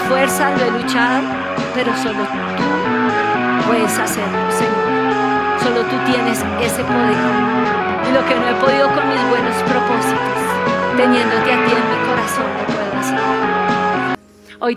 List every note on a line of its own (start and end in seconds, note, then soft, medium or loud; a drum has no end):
0.00 0.77 F#4 medium
0.05 0.77 F#1 medium
0.05 0.80 F#2 loud
0.05 kick loud
0.05 open hi-hat medium
0.31 kick medium
0.56 snare loud
0.56 open hi-hat medium
0.81 1.29 C2 medium
0.81 1.31 C3 medium
0.81 kick medium
1.06 open hi-hat medium
1.32 1.79 F#1 medium
1.32 1.82 F#2 loud
1.32 kick medium
1.57 snare loud
1.57 open hi-hat medium
1.81 2.29 C2 medium
1.81 2.32 C3 medium
2.07 kick loud
2.07 open hi-hat medium
2.33 2.80 F#1 medium
2.33 2.83 F#2 medium
2.33 kick medium
2.47 snare soft
2.59 2.86 B4 loud
2.59 snare loud
2.59 open hi-hat medium
2.83 3.07 B1 medium
2.83 3.08 B2 medium
2.83 3.10 A4 medium
2.83 kick medium
3.07 3.31 A1 medium
3.07 3.34 A2 loud
3.07 3.35 G#4 medium
3.07 open hi-hat medium
3.34 3.81 B1 medium
3.34 3.84 B2 loud
3.34 3.60 F#4 medium
3.34 kick medium
3.58 3.85 E4 medium
3.58 snare loud
3.58 open hi-hat medium
3.84 4.08 A1 medium
3.84 4.10 A2 medium
3.84 4.08 F#4 medium
4.09 4.81 F#1 medium
4.09 4.85 F#2 loud
4.09 kick loud
4.09 open hi-hat medium
4.34 5.12 A4 loud
4.34 kick medium
4.48 snare soft
4.60 snare loud
4.60 open hi-hat medium
4.85 5.32 C2 medium
4.85 5.36 C3 loud
4.85 kick medium
5.11 5.63 G#4 loud
5.11 open hi-hat medium
5.36 5.83 F#1 medium
5.36 5.86 F#2 loud
5.36 kick medium
5.60 6.33 F#4 medium
5.60 snare loud
5.60 open hi-hat medium
5.87 6.34 C2 medium
5.87 6.36 C3 medium
6.12 kick loud
6.12 open hi-hat medium
6.37 6.84 F#1 loud
6.37 6.87 F#2 loud
6.37 kick medium
6.62 snare loud
6.62 open hi-hat medium
6.87 7.11 B1 medium
6.87 7.12 B2 loud
6.87 7.14 G#4 medium
6.87 kick medium
7.12 7.59 B1 medium
7.12 7.63 B2 loud
7.12 7.30 A4 medium
7.12 open hi-hat medium
7.30 7.47 G#4 medium
7.38 kick medium
7.47 7.64 A4 medium
7.63 8.10 F#1 medium
7.63 8.13 F#2 medium
7.63 7.80 G#4 medium
7.63 snare medium
7.80 7.97 F#4 medium
7.89 mid tom medium
7.98 8.41 E4 medium
8.03 snare medium
8.13 8.86 F#1 medium
8.13 14.15 F#2 medium
8.13 8.89 F#2 loud
8.13 14.15 C#3 medium
8.13 kick loud
8.13 open hi-hat medium
8.39 8.66 F#4 medium
8.39 kick medium
8.54 snare soft
8.65 8.96 G#4 medium
8.65 snare loud
8.65 open hi-hat medium
8.89 9.37 C2 medium
8.89 9.39 C3 loud
8.89 kick medium
8.99 9.16 A4 medium
9.16 9.41 B4 medium
9.16 open hi-hat medium
9.39 9.87 F#1 medium
9.39 9.89 F#2 loud
9.39 kick medium
9.43 9.68 A4 medium
9.66 9.93 G#4 medium
9.66 snare loud
9.66 open hi-hat medium
9.89 10.37 C2 medium
9.89 10.39 C3 loud
9.89 10.17 A4 medium
10.04 snare soft
10.15 10.33 B4 loud
10.15 kick loud
10.15 open hi-hat medium
10.35 10.51 A4 medium
10.40 10.87 F#1 medium
10.40 10.90 F#2 medium
10.40 kick medium
10.49 10.67 B4 loud
10.54 snare soft
10.66 10.83 C#5 loud
10.66 snare loud
10.66 open hi-hat medium
10.82 11.00 B4 medium
10.91 11.14 B1 medium
10.91 11.15 B2 medium
10.91 kick medium
11.01 11.18 G#4 medium
11.15 11.40 A1 medium
11.15 11.41 A2 loud
11.15 11.94 A4 loud
11.15 open hi-hat medium
11.41 11.88 B1 medium
11.41 11.91 B2 loud
11.41 kick medium
11.66 snare loud
11.66 open hi-hat medium
11.91 12.15 A1 loud
11.91 12.16 A2 loud
11.91 12.17 B4 medium
12.06 snare soft
12.16 12.89 F#1 medium
12.16 12.92 F#2 medium
12.16 12.41 C#5 medium
12.16 kick loud
12.16 open hi-hat medium
12.42 kick medium
12.56 snare soft
12.68 snare loud
12.68 open hi-hat medium
12.93 13.40 C2 medium
12.93 13.43 C3 loud
12.93 kick medium
13.17 13.44 A4 medium
13.17 open hi-hat medium
13.42 13.90 F#1 loud
13.42 13.93 F#2 loud
13.42 13.95 G#4 medium
13.42 kick medium
13.68 snare loud
13.68 open hi-hat medium
13.93 14.15 C2 loud
13.93 14.15 C3 medium
13.93 14.15 F#4 medium
14.07 snare soft